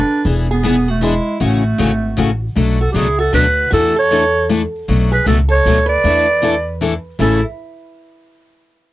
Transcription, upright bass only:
0.25 E1
1.41 A1
1.79 G#1
2.18 A1
2.56 B1
2.94 C#2
3.33 D2
3.72 E2
4.89 B1
5.26 C#2
5.65 D2
6.04 E2
7.19 A1

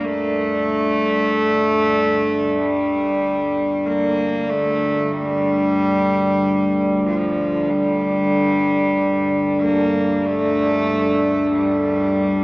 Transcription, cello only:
0.04 A3
2.59 G3
3.86 A#3
4.49 A3
5.12 G3
7.06 F3
7.69 G3
9.61 A#3
10.25 A3
11.53 G3

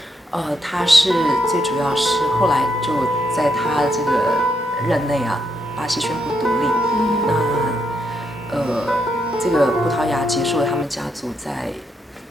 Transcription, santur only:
0.80 A#4
1.10 B4
1.25 A#4 B4
1.44 A4
1.92 A4
2.05 B4
2.13 B4
2.20 B4
2.29 B4
2.35 B4
2.43 B4
2.52 B4
2.59 B4
2.67 B4
2.74 B4
2.83 B4
2.90 B4
2.96 B4
3.05 B4
3.65 A#4
3.78 A4
4.07 B4
4.27 A#4
4.39 B4
6.04 A#4
6.29 A4
6.45 B4
6.69 A#4
6.76 A#4
6.84 A#4
6.92 A#4
6.99 A#4
7.08 A#4
7.23 A4
7.39 B4
7.54 A#4
8.88 B4
9.07 A#4
9.33 A4
9.54 F#4
9.74 F4

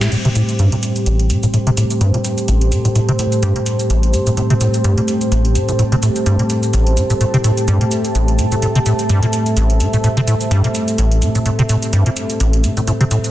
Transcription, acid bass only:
0.12 A2
0.25 C3
0.36 A2
0.59 G2
0.72 A#2
1.07 A1
1.30 A2
1.43 A2
1.54 A2
1.67 C3
1.77 A2
2.01 G2
2.14 A#2
2.48 A1
2.72 A2
2.85 A2
2.95 A2
3.09 C3
3.19 A2
3.43 G2
3.56 A#2
3.90 A1
4.14 A2
4.27 A2
4.37 A2
4.50 C3
4.61 A2
4.84 G2
4.98 A#2
5.32 A1
5.55 A2
5.69 A2
5.79 A2
5.92 C3
6.03 A2
6.26 G2
6.39 A#2
6.73 A1
6.97 A2
7.10 A2
7.21 A2
7.34 C3
7.44 A2
7.68 G2
7.81 A#2
8.15 A1
8.39 A2
8.52 A2
8.62 A2
8.76 C3
8.86 A2
9.10 G2
9.23 A#2
9.57 A1
9.80 A2
9.93 A2
10.04 A2
10.17 C3
10.27 A2
10.51 G2
10.64 A#2
10.98 A1
11.22 A2
11.35 A2
11.46 A2
11.59 C3
11.69 A2
11.93 G2
12.06 A#2
12.40 A1
12.64 A2
12.77 A2
12.88 A2
13.01 C3
13.11 A2

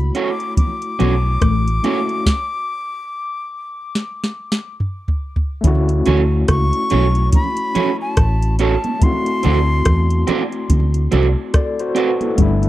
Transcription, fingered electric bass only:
1.01 B1
1.42 A1
5.65 D2
6.07 D2
6.49 C#2
6.93 B1
8.18 A1
9.45 D2
9.87 E2
10.70 D2
11.13 C2
12.39 G1

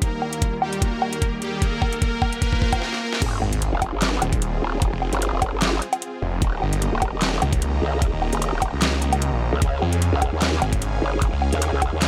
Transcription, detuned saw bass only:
3.42 G#1
4.22 D#1
4.42 D#1
4.93 F1
6.22 F1
6.62 G1
7.42 C#2
7.62 C#2
8.13 D#1
8.73 C#2
9.33 A#1
9.82 F2
10.62 G#1
10.82 G#1
11.33 C#2

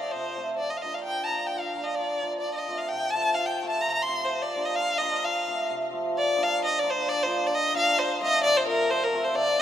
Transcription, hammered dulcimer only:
Already playing: C3 F3 A3 C4 F4
0.15 C3
0.37 F3 A3 C4 F4
0.61 F3
0.83 F3 A#3 D4 F4
1.07 F3
1.29 F3 A#3 D4 F4
1.55 F3
1.75 F3 A#3 D4 F4
2.00 F3
2.22 F3 A#3 D4 F4
2.45 F3
2.68 F3 A3 C4 F4
2.91 C3
3.14 F3 A3 C4 F4
3.39 F3
3.63 F3 A3 C4 F4
3.85 C3
4.08 F3 A3 C4 F4
4.33 F3
4.55 F3 A#3 D4 F4
4.79 F3
5.00 F3 A#3 D4 F4
5.25 F3
5.48 F3 A3 C4 F4
5.70 C3
5.91 F3 A3 C4 F4
6.15 F3
6.36 F3 A#3 D4 F4
6.60 F3
6.82 F3 A#3 D4 F4
7.05 F3
7.25 F3 A#3 D4 F4
7.51 F3
7.74 F3 A#3 D4 F4
7.97 F3
8.20 F3 A3 C4 F4
8.45 C3
8.66 F3 A3 C4 F4
8.91 F3
9.13 F3 A3 C4 F4
9.34 C3
9.57 F3 A3 C4

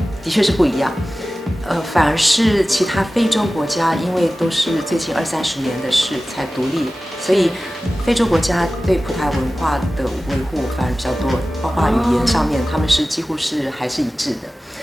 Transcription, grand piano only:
0.00 A#3 G4 A4 F5
0.72 A#3 G4 A4 F5
0.97 A#3 G4 A4 F5
1.22 A#3 G4 A4 F5
1.71 C4 D#4 A#4 F5
1.95 C4 D#4 A#4 D5
2.69 C4 D#4 A#4 D5
3.18 C4 D#4 A#4 D5
3.33 C4 D#4 A#4 D5
3.57 C4 A4 A#4 D5
3.92 C4 A4 A#4 D5
4.66 C4 A4 A#4 D5
4.90 C4 A4 A#4 D5
5.64 C4 A4 A#4 D5
5.89 C4 A4 D5
6.38 C4 A4 D5
6.87 C4 A4 D5
7.12 C4 A4 D5
7.36 C4 A4 D5
7.61 C4 A4 D5
7.86 A#3 G4 A4 F5
8.59 A#3 G4 A4 F5
8.84 A#3 G4 A4 F5
9.09 A#3 G4 A4 F5
9.58 C4 D#4 A#4 F5
9.82 C4 D#4 A#4 D5
10.56 C4 D#4 A#4 D5
11.05 C4 D#4 A#4 D5
11.19 C4 D#4 A#4 D5
11.44 C4 A4 A#4 D5
11.79 C4 A4 A#4 D5
12.53 C4 A4 A#4 D5
12.77 C4 A4 A#4 D5

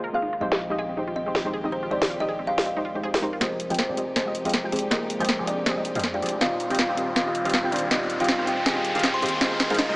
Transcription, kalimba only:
0.14 F5
0.41 D#5
0.79 D#5
1.16 D#5
1.72 C5
1.91 D5
2.20 D#5
2.47 F5
2.66 D#5
3.14 A#4
3.41 C4 C5
3.78 C4 C5
4.16 C4 C5
4.72 G#3 G#4
4.91 A#3 A#4
5.20 C4 C5
5.47 D4 D5
5.66 C4 C5
6.14 D4 D5
6.41 F4 F5
6.78 F4 F5
7.16 F4 F5
7.72 D4 D5
7.91 D#4 D#5
8.20 F4 F5
8.47 G4 G5
8.66 G#4 G#5
9.14 C5 C6
9.41 D#4 D#5
9.79 D#4 D#5

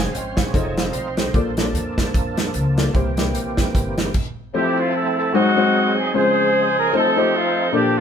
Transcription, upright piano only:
Already playing: F5 G#5
0.14 D#5 G5
0.37 C#5 F5
0.54 A3 D#4 F4 C5
0.78 D5 F5
0.94 D5
1.18 A4 C5
1.34 A#2 A#3 F4 A4 D5
1.57 A#3 F4 A4 C#5
1.63 D5
2.77 A#3 F4 A4 D5
2.94 C3 A#3 E4 G4 C5
3.17 A#3 E4 G4 D5
4.54 F3 A3 C4 E4 C5
5.33 G#2 G#3 C4 D#4 F#4 C5
5.56 G#3 C4 D#4 F#4 C5
6.13 G#3 C4 C#4 F4 C5
6.93 A3 C4 D#4 F4 C5
7.16 A3 C4 D#4 F4 C5
7.72 A#2 A#3 D4 F4 A4 D5

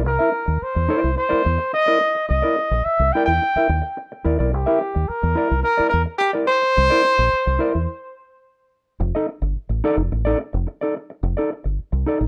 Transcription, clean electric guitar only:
0.04 muted clean electric guitar stroke
0.19 E4 A#4 E5
0.32 muted clean electric guitar stroke
0.46 muted clean electric guitar stroke
0.75 muted clean electric guitar stroke
0.88 E4 A#4 D5
1.03 muted clean electric guitar stroke
1.16 muted clean electric guitar stroke
1.29 E4 A#4 D5
1.44 muted clean electric guitar stroke
1.58 muted clean electric guitar stroke
1.73 muted clean electric guitar stroke
1.86 E4 A#4 D5
2.01 muted clean electric guitar stroke
2.15 muted clean electric guitar stroke
2.29 muted clean electric guitar stroke
2.42 E4 A#4 D5
2.58 muted clean electric guitar stroke
2.72 muted clean electric guitar stroke
3.01 muted clean electric guitar stroke
3.15 E4 A#4 D5
3.29 muted clean electric guitar stroke
3.42 muted clean electric guitar stroke
3.56 E4 A#4 E5
3.69 muted clean electric guitar stroke
3.82 muted clean electric guitar stroke
3.97 muted clean electric guitar stroke
4.12 muted clean electric guitar stroke
4.24 E4 A#4 D5
4.39 E4 A#4 D5
4.52 muted clean electric guitar stroke
4.66 E4 A#4 E5
4.81 muted clean electric guitar stroke
4.95 muted clean electric guitar stroke
5.23 muted clean electric guitar stroke
5.35 E4 A#4 D5
5.50 muted clean electric guitar stroke
5.63 muted clean electric guitar stroke
5.77 E4 A#4 D5
5.92 muted clean electric guitar stroke
6.06 muted clean electric guitar stroke
6.21 muted clean electric guitar stroke
6.33 E4 A#4 D5
6.48 muted clean electric guitar stroke
6.62 muted clean electric guitar stroke
6.77 muted clean electric guitar stroke
6.90 E4 A#4 D5
7.05 muted clean electric guitar stroke
7.18 muted clean electric guitar stroke
7.46 muted clean electric guitar stroke
7.59 E4 A#4 D5
7.75 muted clean electric guitar stroke
9.00 muted clean electric guitar stroke
9.15 D#4 A4 D#5
9.29 muted clean electric guitar stroke
9.42 muted clean electric guitar stroke
9.69 muted clean electric guitar stroke
9.84 D#4 A4 D5
9.98 muted clean electric guitar stroke
10.12 muted clean electric guitar stroke
10.25 D#4 A4 D5
10.40 muted clean electric guitar stroke
10.53 muted clean electric guitar stroke
10.67 muted clean electric guitar stroke
10.81 D#4 A4 D5
10.97 muted clean electric guitar stroke
11.10 muted clean electric guitar stroke
11.23 muted clean electric guitar stroke
11.37 D#4 A4 D5
11.52 muted clean electric guitar stroke
11.64 muted clean electric guitar stroke
11.92 muted clean electric guitar stroke
12.06 D#4 A4 D5
12.21 muted clean electric guitar stroke

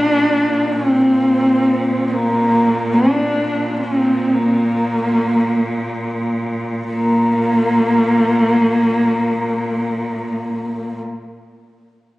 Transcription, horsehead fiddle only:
Already playing: D4
0.72 C4
2.09 C4
2.14 A#3
2.93 D4
3.81 C#4
3.98 C4
4.35 A#3
6.93 A#3

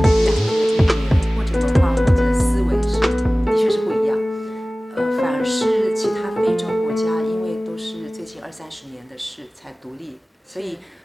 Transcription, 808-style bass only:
0.04 A1
0.36 A2
0.79 A1
1.00 G#1
1.11 A1
1.76 A1
2.08 A1
2.29 G#1
2.40 A1
3.04 B1
3.25 A1

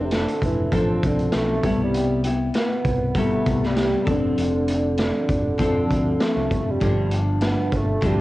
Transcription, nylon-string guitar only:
Already playing: C4 D4 A4
0.13 C4 D4 A4
0.72 F3 C4 D4 A4
1.63 C3 G3 B3 E4 G4
2.24 B3 E4 G4
3.16 C3 G3 B3 E4 G4
4.05 C4 D4 A4
4.10 F3
5.58 F3 C4 D4
5.63 A4
6.80 G2 D3 F3
6.86 D4
8.01 G2 D3 F3
8.05 C4 D4

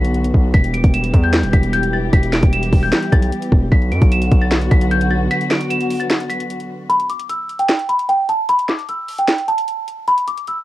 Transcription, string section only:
Already playing: D3 F#3 B3 F#4
0.54 E3 G3 G4
3.72 D3 F#3 B3 F#4

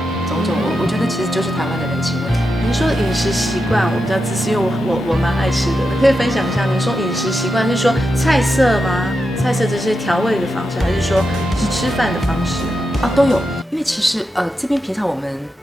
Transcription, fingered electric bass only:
Already playing: F2
0.85 F3
2.29 A#1
3.70 A#2
5.12 C2
6.55 C3
7.96 C2
9.39 C3
10.80 F2
12.23 F3

